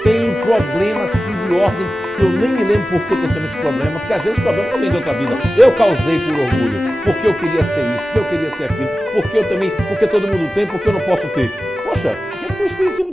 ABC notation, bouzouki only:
X:1
M:6/8
L:1/8
Q:3/8=111
K:Gmix
V:1 name="Bouzouki"
[A,,G,B,D]2 [A,,G,B,D] [A,,G,B,D]2 [G,B,D] | [A,,F,CF]2 [A,,F,CF] [A,,F,CF]2 [F,CF] | [G,,E,CE]2 [G,,E,CE] [G,,E,CE]2 [E,CE] | [A,,F,A,D]2 [A,,F,A,D] [A,,F,A,D]2 [F,A,D] |
[A,,G,B,D]2 [A,,G,B,D] [A,,G,B,D]2 [G,B,D] | [A,,F,CF]2 [A,,F,CF] [A,,F,CF]2 [F,CF] | [G,,E,CE]2 [G,,E,CE] [G,,E,CE]2 [E,CE] | [G,,D,B,D]2 [G,,D,B,D] [G,,D,B,D]2 [D,B,D] |
[A,,G,B,D]2 [A,,G,B,D] [A,,G,B,D]2 [G,B,D] | [G,,D,CD]2 [G,,D,CD] [G,,D,CD]2 [D,CD] | [B,,G,A,D]2 [B,,G,A,D] [B,,G,A,D]2 [G,A,D] | [C,G,A,F]2 [C,G,A,F] [C,G,A,F]2 [G,A,F] |]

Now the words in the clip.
tenho problemas que de ordem que eu nem me lembro por que eu estou tendo esse problema, porque às vezes o problema não vem de outra vida. Eu causei por orgulho, porque eu queria ser isso, porque eu queria ser aquilo, porque eu também, porque todo mundo tem, porque eu não posso ter. Poxa, o que é que o Espiritismo